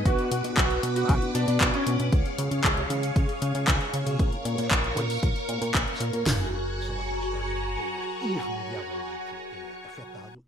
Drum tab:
HH |xxxxxxxxxxxxxxxx|xxxxxxxxxxxxxxxx|xxxxxxxxxxxxxxxx|o---------------|
CP |----x-------x---|----x-------x---|----x-------x---|----------------|
SD |----------------|----------------|----------------|o---------------|
FT |----------------|----------------|----------------|o---------------|
BD |o---o---o---o---|o---o---o---o---|o---o---o---o---|----------------|

HH |----------------|
CP |----------------|
SD |----------------|
FT |----------------|
BD |----------------|